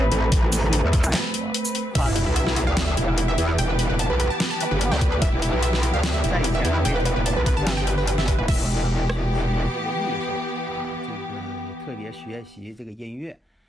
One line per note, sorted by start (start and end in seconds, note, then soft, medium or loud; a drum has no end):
0.00 1.91 A3 medium
0.00 1.91 C4 medium
0.00 1.91 B4 medium
0.12 0.30 A1 loud
0.12 closed hi-hat medium
0.32 0.61 A1 loud
0.32 kick loud
0.32 closed hi-hat medium
0.52 closed hi-hat medium
0.52 shaker medium
0.63 0.82 A1 loud
0.73 closed hi-hat medium
0.83 1.02 E2 loud
0.93 kick loud
0.93 closed hi-hat medium
1.04 1.14 C2 loud
1.04 shaker medium
1.14 snare loud
1.14 clap medium
1.14 closed hi-hat medium
1.34 closed hi-hat medium
1.54 closed hi-hat medium
1.65 shaker medium
1.75 closed hi-hat medium
1.95 2.04 E1 medium
1.95 8.44 E3 medium
1.95 8.44 B3 medium
1.95 8.44 G4 medium
1.95 2.03 E5 medium
1.95 kick loud
1.95 closed hi-hat medium
1.95 crash medium
1.95 sub drop medium
2.06 2.25 E1 medium
2.06 2.13 E4 medium
2.16 2.23 E4 medium
2.16 closed hi-hat medium
2.26 2.65 B1 loud
2.26 2.33 E4 medium
2.36 2.44 E5 medium
2.36 closed hi-hat medium
2.47 2.54 E4 medium
2.47 snare soft
2.56 2.64 E4 medium
2.56 closed hi-hat medium
2.67 2.96 D2 medium
2.67 2.74 F5 medium
2.77 2.85 E4 medium
2.77 snare loud
2.77 closed hi-hat medium
2.88 2.95 E5 medium
2.97 3.37 E1 medium
2.97 3.05 E4 medium
2.97 closed hi-hat medium
3.08 3.15 E4 medium
3.18 3.25 E4 medium
3.18 closed hi-hat medium
3.28 3.36 E5 medium
3.38 3.57 E2 medium
3.38 3.46 E4 medium
3.38 closed hi-hat medium
3.49 3.56 E4 medium
3.58 3.88 E1 loud
3.58 3.66 G5 loud
3.58 closed hi-hat medium
3.69 3.76 B4 medium
3.79 3.87 B4 medium
3.79 closed hi-hat medium
3.90 4.08 E1 medium
3.90 3.97 B4 medium
3.99 4.07 A5 medium
3.99 closed hi-hat medium
4.10 4.29 B1 loud
4.10 4.17 B4 medium
4.20 4.28 B4 medium
4.20 closed hi-hat medium
4.30 4.38 A5 medium
4.40 4.48 B4 medium
4.40 snare loud
4.40 closed hi-hat medium
4.51 4.58 A5 medium
4.61 4.68 B4 medium
4.61 closed hi-hat medium
4.71 4.90 G1 loud
4.71 4.78 B4 medium
4.81 4.89 B4 medium
4.81 closed hi-hat medium
4.92 5.20 D2 loud
4.92 4.99 G5 medium
4.92 snare soft
5.01 5.09 B4 medium
5.01 kick medium
5.01 closed hi-hat soft
5.12 5.19 B4 medium
5.22 5.31 E1 medium
5.22 5.30 E5 medium
5.22 kick loud
5.22 closed hi-hat medium
5.32 5.51 E1 loud
5.32 5.40 E4 medium
5.42 5.50 E4 medium
5.42 closed hi-hat soft
5.53 5.92 B1 loud
5.53 5.60 E4 medium
5.63 5.70 E5 medium
5.63 closed hi-hat medium
5.73 5.80 E4 medium
5.73 snare soft
5.83 5.91 E4 medium
5.83 closed hi-hat medium
5.94 6.22 D2 medium
5.94 6.01 F5 medium
6.03 6.11 E4 medium
6.03 snare loud
6.03 closed hi-hat medium
6.14 6.21 E5 medium
6.24 6.63 E1 medium
6.24 6.32 E4 medium
6.24 closed hi-hat soft
6.34 6.42 E4 medium
6.44 6.52 E4 medium
6.44 closed hi-hat medium
6.55 6.62 E5 medium
6.65 6.83 E2 medium
6.65 6.72 E4 medium
6.65 closed hi-hat soft
6.75 6.82 E4 medium
6.85 7.14 E1 medium
6.85 6.93 G5 loud
6.85 closed hi-hat medium
6.96 7.03 B4 medium
7.05 7.13 B4 medium
7.05 closed hi-hat soft
7.16 7.35 E1 loud
7.16 7.23 B4 medium
7.26 7.34 A5 medium
7.26 closed hi-hat medium
7.36 7.55 B1 loud
7.36 7.44 B4 medium
7.46 7.54 B4 medium
7.46 kick medium
7.46 closed hi-hat soft
7.57 8.37 G1 medium
7.57 7.64 A5 medium
7.67 7.74 B4 medium
7.67 snare loud
7.67 closed hi-hat medium
7.77 7.84 G5 medium
7.87 7.95 B4 medium
7.87 closed hi-hat soft
7.98 8.05 B4 medium
8.07 8.15 B4 medium
8.07 closed hi-hat medium
8.18 8.25 E5 medium
8.18 snare soft
8.28 8.36 B4 medium
8.28 kick medium
8.28 closed hi-hat soft
8.39 8.47 E1 medium
8.39 8.46 B4 medium
8.48 9.67 E1 medium
8.48 12.21 E3 medium
8.48 12.21 B3 medium
8.48 12.21 G4 medium
8.48 12.21 E5 medium
8.48 kick loud
8.48 crash medium
9.10 cross-stick medium